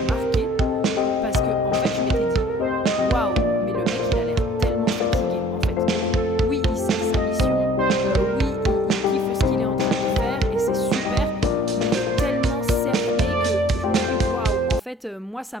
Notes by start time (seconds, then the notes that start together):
Already playing: C2 C3 C4 G4 C5 D#5
0.09 A#4, kick
0.34 A4, kick
0.59 C4 G4 D#5, kick
0.84 snare
0.96 C4 G4 D#5
1.34 C2 C3 C4 G4 D#5, kick
1.71 C4 G4 D#5, snare
1.85 snare
1.97 C4 G4 D#5
2.10 A#4, kick
2.36 A4, kick
2.49 A#4
2.59 C4 G4 C5 D#5
2.86 D#5, snare
2.98 C4 G4 D#5
3.11 D5, kick
3.36 A#1 A#2 A#3 F4 D5, kick
3.74 A#3 F4 C5
3.86 snare
3.99 A#3 F4 D5
4.12 A#4, kick
4.37 A4, kick
4.62 A#3 F4 D5, kick
4.87 snare
5.00 A#3 F4 D5
5.12 F1 F2 A3 F4 C5, kick
5.63 kick
5.76 A3 F4 C5
5.88 snare
6.01 A3 F4 C5
6.14 A4, kick
6.39 kick
6.63 A3 F4 C5, kick
6.78 G4
6.89 A4, snare
7.01 A3 F4 A4
7.14 D#5, kick
7.39 C2 C3 G3 D#4 C5, kick
7.77 G3 D#4 C5 D5
7.90 snare
8.03 G3 D#4 D5
8.15 A#4, kick
8.40 A4, kick
8.65 G3 D#4 G4, kick
8.90 snare
9.04 G3 D#4 G4
9.41 C2 C3 G3 D#4 C5, kick
9.79 G3 D#4 C5, snare
9.91 snare
10.03 G3 D#4 C5
10.16 A#4, kick
10.42 A4, kick
10.55 A#4
10.67 G3 D#4 C5
10.92 D#5, snare
11.05 G3 D#4 G4
11.17 kick
11.43 A#1 A#2 A#3 F4 D5, kick, closed hi-hat
11.68 closed hi-hat
11.80 A#3 F4 D5, snare
11.92 C5, snare, closed hi-hat
12.06 A#3 F4 C5
12.18 D5, kick, closed hi-hat
12.43 A#4, kick, closed hi-hat
12.68 A#3 F4 D5, kick, closed hi-hat
12.94 snare, closed hi-hat
13.07 A#3 F4 D5
13.19 F1 F2 A3 F4 C5 D5, kick, closed hi-hat
13.44 closed hi-hat
13.69 kick, closed hi-hat
13.83 A3 F4 G4 C5
13.94 C5, snare, closed hi-hat
14.07 A3 F4 C5
14.20 C5, kick, closed hi-hat
14.45 kick, closed hi-hat
14.70 A3 F4 C5, kick, closed hi-hat